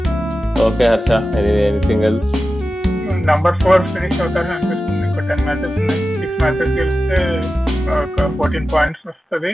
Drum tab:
HH |xxxxxxx|xxxxxxx|xxxxxxx|xxxxxxx|
SD |--oo---|--o----|-oo----|--o----|
BD |o---o--|o---o--|o------|o---o--|

HH |xxxxxxx|
SD |-oo---o|
BD |o---o--|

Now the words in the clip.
Okay Harsha. Anything else? Number four finish అవుతారని అనిపిస్తుంది. ఇంకో టెన్ మ్యాచెస్ ఉన్నాయి. సిక్స్ మ్యాచెస్ గెలిస్తే ఒక ఫోర్టీన్ పాయింట్స్ వస్తుంది.